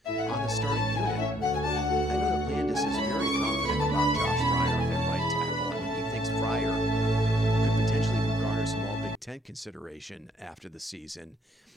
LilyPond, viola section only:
\new Staff \with { instrumentName = "Viola section" } { \time 3/4 \key a \major \tempo 4 = 121 <e' a'>8 <cis' cis''>8 <e' a'>8 <cis' cis''>8 <e' a'>8 <cis' cis''>8 | <fis' a'>8 <d' fis'>8 <fis' a'>8 <d' fis'>8 <fis' a'>8 <d' fis'>8 | <cis' a'>8 <e' cis''>8 <cis' a'>8 <e' cis''>8 <b a'>8 <d' b'>8 | <e' a'>8 <cis' cis''>8 <e' a'>8 <cis' cis''>8 <e' gis'>8 <d' b'>8 |
<cis' a'>2.~ | <cis' a'>2. | }